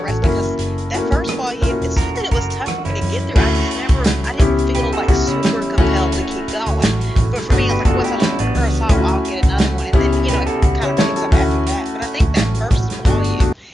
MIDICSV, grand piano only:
0, 0, Header, 1, 2, 480
1, 0, Start_track
1, 0, Tempo, 693642
1, 402, Time_signature, 4, 2, 24, 8
1, 9361, End_track
2, 0, Start_track
2, 0, Title_t, "Grand piano"
2, 0, Program_c, 0, 0
2, 0, Control_c, 0, 64, 127
2, 0, Note_on_c, 0, 57, 79
2, 0, Note_on_c, 0, 61, 66
2, 0, Note_on_c, 0, 62, 66
2, 0, Note_on_c, 0, 66, 46
2, 0, Note_on_c, 0, 69, 57
2, 0, Note_on_c, 0, 71, 56
2, 0, Note_on_c, 0, 73, 66
2, 55, Note_off_c, 0, 69, 0
2, 55, Note_on_c, 0, 69, 59
2, 61, Note_off_c, 0, 66, 0
2, 61, Note_on_c, 0, 66, 49
2, 155, Note_on_c, 0, 58, 88
2, 158, Note_off_c, 0, 66, 0
2, 159, Note_off_c, 0, 61, 0
2, 159, Note_on_c, 0, 61, 73
2, 165, Note_on_c, 0, 64, 79
2, 168, Note_on_c, 0, 66, 81
2, 172, Note_off_c, 0, 62, 0
2, 172, Note_off_c, 0, 73, 0
2, 172, Control_c, 0, 64, 0
2, 174, Note_off_c, 0, 57, 0
2, 176, Note_off_c, 0, 71, 0
2, 281, Note_off_c, 0, 69, 0
2, 289, Control_c, 0, 64, 127
2, 550, Note_off_c, 0, 58, 0
2, 552, Note_off_c, 0, 61, 0
2, 555, Note_off_c, 0, 64, 0
2, 557, Note_off_c, 0, 66, 0
2, 643, Note_on_c, 0, 57, 67
2, 648, Note_on_c, 0, 61, 66
2, 654, Note_on_c, 0, 64, 67
2, 657, Note_on_c, 0, 66, 83
2, 686, Note_on_c, 0, 58, 77
2, 691, Note_off_c, 0, 57, 0
2, 997, Note_off_c, 0, 61, 0
2, 1001, Note_off_c, 0, 64, 0
2, 1002, Note_off_c, 0, 66, 0
2, 1016, Note_off_c, 0, 58, 0
2, 1114, Note_on_c, 0, 58, 72
2, 1117, Note_on_c, 0, 61, 68
2, 1122, Note_on_c, 0, 64, 57
2, 1129, Note_on_c, 0, 65, 68
2, 1174, Note_off_c, 0, 65, 0
2, 1174, Note_on_c, 0, 66, 76
2, 1809, Note_off_c, 0, 58, 0
2, 1810, Note_off_c, 0, 61, 0
2, 1812, Note_off_c, 0, 64, 0
2, 1839, Note_off_c, 0, 66, 0
2, 2315, Note_on_c, 0, 57, 76
2, 2321, Note_on_c, 0, 61, 69
2, 2325, Note_on_c, 0, 64, 79
2, 2329, Control_c, 0, 64, 0
2, 2330, Note_on_c, 0, 66, 87
2, 2459, Control_c, 0, 64, 127
2, 3008, Note_off_c, 0, 57, 0
2, 3011, Note_off_c, 0, 61, 0
2, 3013, Note_off_c, 0, 64, 0
2, 3016, Note_off_c, 0, 66, 0
2, 3033, Note_on_c, 0, 59, 84
2, 3038, Note_on_c, 0, 61, 74
2, 3043, Note_on_c, 0, 64, 73
2, 3048, Control_c, 0, 64, 0
2, 3049, Note_on_c, 0, 67, 94
2, 3177, Control_c, 0, 64, 127
2, 3428, Note_off_c, 0, 59, 0
2, 3430, Note_off_c, 0, 61, 0
2, 3433, Note_off_c, 0, 64, 0
2, 3436, Note_off_c, 0, 67, 0
2, 3509, Note_on_c, 0, 59, 70
2, 3514, Note_on_c, 0, 61, 67
2, 3520, Note_on_c, 0, 64, 65
2, 3525, Note_on_c, 0, 67, 69
2, 3991, Note_off_c, 0, 61, 0
2, 3993, Note_off_c, 0, 59, 0
2, 3995, Note_on_c, 0, 57, 87
2, 3996, Note_off_c, 0, 64, 0
2, 4001, Note_off_c, 0, 67, 0
2, 4002, Note_on_c, 0, 61, 89
2, 4007, Control_c, 0, 64, 0
2, 4007, Note_on_c, 0, 64, 84
2, 4012, Note_on_c, 0, 66, 108
2, 4108, Control_c, 0, 64, 127
2, 4767, Note_off_c, 0, 57, 0
2, 4770, Note_off_c, 0, 61, 0
2, 4773, Note_off_c, 0, 64, 0
2, 4775, Note_off_c, 0, 66, 0
2, 5189, Note_on_c, 0, 57, 83
2, 5196, Note_on_c, 0, 59, 85
2, 5202, Note_on_c, 0, 62, 71
2, 5206, Control_c, 0, 64, 0
2, 5206, Note_on_c, 0, 66, 100
2, 5309, Control_c, 0, 64, 127
2, 5370, Note_off_c, 0, 57, 0
2, 5373, Note_off_c, 0, 59, 0
2, 5376, Note_off_c, 0, 62, 0
2, 5378, Note_off_c, 0, 66, 0
2, 5432, Note_on_c, 0, 57, 69
2, 5439, Note_on_c, 0, 59, 72
2, 5443, Note_on_c, 0, 62, 69
2, 5450, Note_on_c, 0, 65, 62
2, 5491, Note_off_c, 0, 65, 0
2, 5494, Note_on_c, 0, 66, 86
2, 5952, Note_off_c, 0, 57, 0
2, 5956, Note_off_c, 0, 59, 0
2, 5958, Note_off_c, 0, 62, 0
2, 5983, Note_off_c, 0, 66, 0
2, 6148, Note_on_c, 0, 57, 80
2, 6154, Note_on_c, 0, 61, 80
2, 6158, Note_on_c, 0, 64, 77
2, 6164, Control_c, 0, 64, 0
2, 6166, Note_on_c, 0, 65, 68
2, 6209, Note_off_c, 0, 65, 0
2, 6210, Note_on_c, 0, 66, 92
2, 6269, Control_c, 0, 64, 127
2, 6842, Note_off_c, 0, 57, 0
2, 6845, Note_off_c, 0, 61, 0
2, 6847, Note_off_c, 0, 64, 0
2, 6871, Note_on_c, 0, 59, 85
2, 6873, Note_off_c, 0, 66, 0
2, 6876, Note_on_c, 0, 61, 75
2, 6882, Control_c, 0, 64, 0
2, 6882, Note_on_c, 0, 64, 80
2, 6888, Note_on_c, 0, 67, 91
2, 7004, Control_c, 0, 64, 127
2, 7265, Note_off_c, 0, 59, 0
2, 7267, Note_off_c, 0, 61, 0
2, 7270, Note_off_c, 0, 64, 0
2, 7273, Note_off_c, 0, 67, 0
2, 7489, Note_on_c, 0, 76, 56
2, 7495, Note_on_c, 0, 73, 51
2, 7590, Note_off_c, 0, 73, 0
2, 7592, Note_off_c, 0, 76, 0
2, 7600, Note_on_c, 0, 73, 78
2, 7605, Note_on_c, 0, 69, 66
2, 7714, Note_off_c, 0, 69, 0
2, 7721, Note_off_c, 0, 73, 0
2, 7724, Note_on_c, 0, 69, 70
2, 7728, Note_on_c, 0, 66, 56
2, 7825, Note_on_c, 0, 57, 87
2, 7832, Note_off_c, 0, 66, 0
2, 7833, Note_on_c, 0, 61, 84
2, 7836, Note_on_c, 0, 64, 82
2, 7842, Note_on_c, 0, 66, 98
2, 7845, Control_c, 0, 64, 0
2, 7953, Note_off_c, 0, 69, 0
2, 7972, Control_c, 0, 64, 127
2, 8603, Note_off_c, 0, 57, 0
2, 8607, Note_off_c, 0, 61, 0
2, 8608, Note_off_c, 0, 64, 0
2, 8611, Note_off_c, 0, 66, 0
2, 9028, Note_on_c, 0, 57, 78
2, 9032, Note_on_c, 0, 59, 70
2, 9040, Note_on_c, 0, 62, 81
2, 9044, Note_on_c, 0, 66, 92
2, 9046, Control_c, 0, 64, 0
2, 9169, Control_c, 0, 64, 127
2, 9210, Note_off_c, 0, 57, 0
2, 9212, Note_off_c, 0, 59, 0
2, 9216, Note_off_c, 0, 62, 0
2, 9218, Note_off_c, 0, 66, 0
2, 9265, Note_on_c, 0, 57, 67
2, 9271, Note_on_c, 0, 59, 63
2, 9276, Note_on_c, 0, 62, 72
2, 9280, Note_on_c, 0, 66, 80
2, 9361, Note_off_c, 0, 57, 0
2, 9361, Note_off_c, 0, 59, 0
2, 9361, Note_off_c, 0, 62, 0
2, 9361, Note_off_c, 0, 66, 0
2, 9361, End_track
0, 0, End_of_file